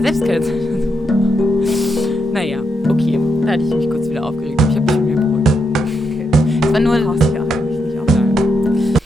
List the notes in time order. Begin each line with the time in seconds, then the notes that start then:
Already playing: D#3 A#3
0.22 A#4
1.09 G3 A#3
1.39 G4
1.68 A#3
1.97 A#4
2.84 D#3 A#3
3.14 G4
3.43 A#3
3.72 A#4
4.59 D3 A3, cajon bass
4.74 cajon slap
4.87 F#4, cajon slap
5.17 A3, cajon slap
5.46 A4, cajon bass
5.61 cajon slap
5.75 cajon slap
6.04 cajon slap
6.33 D#3 A#3, cajon bass
6.49 cajon slap
6.62 G4, cajon slap
6.92 A#3, cajon slap
7.21 A#4, cajon bass
7.36 cajon slap
7.51 cajon slap
7.80 cajon slap
8.08 G3 A#3, cajon bass
8.23 cajon slap
8.37 G4, cajon slap
8.66 A#3, cajon slap
8.95 A#4, cajon bass